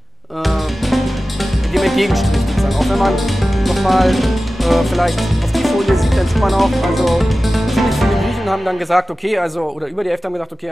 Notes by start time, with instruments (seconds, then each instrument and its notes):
0.45 picked electric bass G3, kick, ride, tambourine
0.58 ride, tambourine
0.69 ride, high conga
0.82 analog synth bass G1, snare, tambourine
0.92 picked electric bass C4, snare, ride, tambourine
1.06 snare, tambourine, high conga, low conga
1.17 ride
1.30 tambourine
1.40 picked electric bass G3, ride, tambourine, high conga
1.53 kick, tambourine
1.63 ride
1.76 picked electric bass D4, snare, tambourine, high conga
1.86 picked electric bass C4, snare, ride, tambourine
2.00 snare, tambourine
2.10 analog synth bass G2, synth stab A#3 D4 F4 G4, kick, ride, high conga
2.24 kick, tambourine
2.34 picked electric bass A#3, kick, ride, tambourine
2.47 snare, tambourine
2.57 picked electric bass G3, kick, ride, high conga
2.71 analog synth bass G1, tambourine
2.81 snare, ride, tambourine
2.94 picked electric bass A#3, snare, tambourine, high conga, low conga
3.05 synth stab A#3 D4 F4 A4, picked electric bass D4, ride
3.18 picked electric bass A#3, tambourine
3.28 analog synth bass G2, ride, tambourine, high conga
3.42 picked electric bass G3, kick, tambourine
3.52 analog synth bass G1, ride
3.65 snare, tambourine, high conga
3.76 picked electric bass G3, ride, tambourine
3.89 snare, tambourine, low conga
3.99 analog synth bass A#1, snare, ride, high conga
4.06 snare, ride
4.13 snare, ride, tambourine
4.18 snare, ride
4.23 picked electric bass A3, kick, ride, tambourine
4.37 ride, tambourine
4.47 ride, high conga
4.60 analog synth bass A1, snare, tambourine
4.70 picked electric bass D4, snare, ride, tambourine
4.83 snare, tambourine, high conga, low conga
4.95 ride
5.08 tambourine
5.17 picked electric bass A3, ride, tambourine, high conga
5.31 kick, tambourine
5.42 ride
5.54 picked electric bass E4, snare, tambourine, high conga
5.64 picked electric bass D4, snare, ride, tambourine
5.79 snare, tambourine
5.88 analog synth bass E1, synth stab A3 C4 E4 A4, kick, ride, high conga
6.02 kick, tambourine
6.12 picked electric bass C4, kick, ride, tambourine
6.26 snare, tambourine
6.35 picked electric bass A3, kick, ride, high conga
6.49 analog synth bass A1, tambourine
6.59 snare, ride, tambourine
6.73 picked electric bass C4, snare, tambourine, high conga, low conga
6.83 synth stab A3 C4 E4 C5, picked electric bass E4, ride
6.97 picked electric bass C4, tambourine
7.07 analog synth bass E1, ride, tambourine, high conga
7.20 picked electric bass A3, kick, tambourine
7.30 analog synth bass A1, kick, ride
7.44 picked electric bass A3, ride, tambourine, high conga
7.54 picked electric bass A3, ride, tambourine
7.67 snare, tambourine, low conga
7.77 analog synth bass E1, synth stab A3 C4 E4 A4, snare, ride, high conga
7.91 analog synth bass D2, snare, tambourine
8.01 analog synth bass G1, picked electric bass G3, synth stab A#3 D4 F4 G4, kick, crash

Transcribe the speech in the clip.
äh, dem entgegenstricht sozusagen. Auch wenn man nochmal äh, vielleicht auf die Folie sieht, dann sieht man auch, also ziemlich viele Griechen haben dann gesagt, okay, also, oder über die Hälfte haben gesagt, okay,